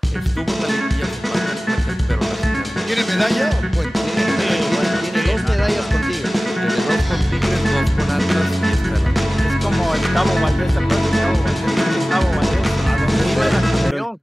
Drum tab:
CC |--------------------------------|--------------------------------|--------------------------------|--------------------------------|
HH |x---x---x---x---x---x---x---x---|x-x-x---x---x-x-x---o---x---x-x-|x---x---x---x-x-x-x-x-x-x---x---|x-x-x---x---x-x-x---x-----------|
CP |--------------------------------|--------------------------------|--------------------------------|--------------------------------|
SD |--------o-o-o-----o---o-o-o---o-|--------o-o-------o---o---o-o---|--------o-o-o-o-o-o-o-o-o-o---o-|--------o-o-------o-o-o---o-o-o-|
BD |o---o-----------o---------------|o---o-o-----o-------------------|o---o---------------------------|o---o-o-----o-------------------|

CC |x-------------------------------|--------------------------------|--------------------------------|--------------------------------|
HH |x---x---x---x---x---x---x---x---|x-x-x---x---x-x-x---o---x---x-x-|x---x---x---x---x---x---x---x---|x-x-x---x---x-x-xxxxo---x-x-x-x-|
CP |--------x---------------x-------|--------x---------------x-------|--------x---------------x-------|--------x---------------x-------|
SD |--------o-o-o-----o---o-o-o---o-|--------o-o-------o---o---o-o---|--------o-o-o-----o---o-o-o---o-|----o---o-o-----oooo--o-o-o-o---|
BD |o---o-----------o---------------|o---o-o-----o-------------------|o---o-----------o---------------|o-----o-----o-------------------|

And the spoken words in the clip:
Estuvo en la liguilla, fue parte del plantel, pero la final no la ¿Tiene jugó. medalla o cuenta? Sí, Tiene medalla. tiene- bueno, tiene sí, dos no, medallas no, con sí. Tigres. Tiene dos con Tigres, dos con Atlas y esta del América. Es como el Tavo Valdés, ¿te acuerdas del Tavo Valdés? Sí, Pinche Tavo claro, Valdés, a donde iba Pero- era campeón.